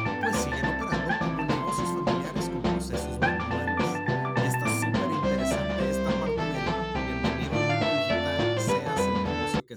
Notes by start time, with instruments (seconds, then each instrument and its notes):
0.05 analog synth bass G2, steel-string acoustic guitar G3 B3 D4 A4, pedal steel guitar A5, brush sweep, kick, snare
0.23 pedal steel guitar A5
0.33 analog synth bass D2, steel-string acoustic guitar G3 B3 D4 A4, pedal steel guitar D6, kick, snare, hi-hat pedal
0.52 pedal steel guitar A5, snare
0.63 analog synth bass C2, steel-string acoustic guitar C3 E3 G3 C4 E4 A4, pedal steel guitar A5, brush sweep, kick, snare
0.81 analog synth bass C2, pedal steel guitar D6
0.92 analog synth bass B1, steel-string acoustic guitar C3 E3 G3 C4 E4 A4, pedal steel guitar A5, kick, snare, hi-hat pedal
1.09 analog synth bass B1, pedal steel guitar A5, snare
1.20 analog synth bass A1, steel-string acoustic guitar C3 E3 G3 C4 E4 A4, pedal steel guitar D6, brush sweep, kick, snare
1.39 pedal steel guitar A5
1.48 analog synth bass G1, steel-string acoustic guitar C3 E3 G3 C4 E4 A4, pedal steel guitar C6, kick, snare, hi-hat pedal
1.67 snare
1.78 analog synth bass F1, steel-string acoustic guitar F3 G3 C4 F4 A4, brush sweep, kick, snare
2.06 analog synth bass G1, steel-string acoustic guitar F3 G3 C4 F4 A4, kick, snare, hi-hat pedal
2.24 snare
2.35 analog synth bass A1, steel-string acoustic guitar F3 G3 C4 F4 A4, brush sweep, kick, snare
2.64 analog synth bass C2, steel-string acoustic guitar F3 G3 C4 F4 A4, kick, snare, hi-hat pedal
2.93 analog synth bass D2, steel-string acoustic guitar D3 F3 B3 D4 G4, brush sweep, kick, snare
3.22 analog synth bass E2, steel-string acoustic guitar D3 F3 B3 D4 G4, pedal steel guitar A5, kick, snare, hi-hat pedal
3.40 pedal steel guitar D6, snare
3.50 analog synth bass F2, steel-string acoustic guitar D3 F3 B3 D4 G4, pedal steel guitar A5, brush sweep, kick, snare
3.67 pedal steel guitar A5
3.77 analog synth bass G2, steel-string acoustic guitar D3 F3 B3 D4, pedal steel guitar D6, kick, snare, hi-hat pedal
3.82 steel-string acoustic guitar G4
3.95 pedal steel guitar A5
4.06 analog synth bass C3, steel-string acoustic guitar C3 G3 B3 E4 G4, pedal steel guitar A5, brush sweep, kick, snare
4.25 pedal steel guitar D6
4.36 analog synth bass B2, steel-string acoustic guitar C3 G3 B3 E4 G4, pedal steel guitar A5, kick, snare, hi-hat pedal
4.54 pedal steel guitar A5
4.65 analog synth bass A2, steel-string acoustic guitar C3 G3 B3 E4 G4, pedal steel guitar D6, brush sweep, kick, snare
4.82 pedal steel guitar A5
4.94 analog synth bass G2, steel-string acoustic guitar C3 G3 B3 E4 G4, pedal steel guitar C6, kick, snare, hi-hat pedal
5.12 snare
5.22 analog synth bass C2, steel-string acoustic guitar C3 G3 C4 E4 G4, fiddle C5, brush sweep, kick, snare
5.40 hollow-body jazz guitar C4, fiddle E5
5.51 analog synth bass D2, steel-string acoustic guitar C3 G3 C4 E4 G4, fiddle D5, kick, snare, hi-hat pedal
5.69 snare
5.79 analog synth bass C2, steel-string acoustic guitar C3 G3 C4 E4 G4, fiddle C5, brush sweep, kick, snare
6.09 analog synth bass B1, steel-string acoustic guitar C3 G3 C4 E4 G4, kick, snare, hi-hat pedal
6.27 hollow-body jazz guitar E3, fiddle A#4
6.37 analog synth bass A1, steel-string acoustic guitar E3 G3 C4 E4 A4, fiddle A4, brush sweep, kick, snare
6.56 hollow-body jazz guitar D3, fiddle G4
6.66 analog synth bass B1, steel-string acoustic guitar E3 G3 C4 E4 A4, fiddle A4, kick, snare, hi-hat pedal
6.95 analog synth bass C2, hollow-body jazz guitar C3, steel-string acoustic guitar E3 G3 C4 E4 A4, fiddle G4, brush sweep, kick, snare
7.23 analog synth bass D2, steel-string acoustic guitar E3 G3 C4 E4 A4, kick, snare, hi-hat pedal
7.41 snare
7.52 analog synth bass A2, steel-string acoustic guitar D3 A3 D4 F4 A4, fiddle D5, brush sweep, kick, snare
7.70 hollow-body jazz guitar D4, fiddle F5
7.81 analog synth bass G2, steel-string acoustic guitar D3 A3 D4 F4 A4, fiddle E5, kick, snare, hi-hat pedal
8.10 analog synth bass F2, steel-string acoustic guitar D3 A3 D4 F4 A4, fiddle D5, brush sweep, kick, snare
8.38 analog synth bass A2, steel-string acoustic guitar D3 A3 D4 F4 A4, kick, snare, hi-hat pedal
8.56 hollow-body jazz guitar G3, fiddle C5, snare
8.67 analog synth bass G2, steel-string acoustic guitar G3 B3 D4 A4, fiddle B4, brush sweep, kick, snare
8.86 analog synth bass G2, hollow-body jazz guitar E3, fiddle A4
8.96 analog synth bass F2, steel-string acoustic guitar G3 B3 D4 A4, fiddle B4, kick, snare, hi-hat pedal
9.14 snare
9.25 analog synth bass E2, hollow-body jazz guitar D3, steel-string acoustic guitar G3 B3 D4 A4, fiddle A4, brush sweep, kick, snare
9.44 analog synth bass E2
9.54 analog synth bass D2, steel-string acoustic guitar G3 B3 D4 A4, kick, snare, hi-hat pedal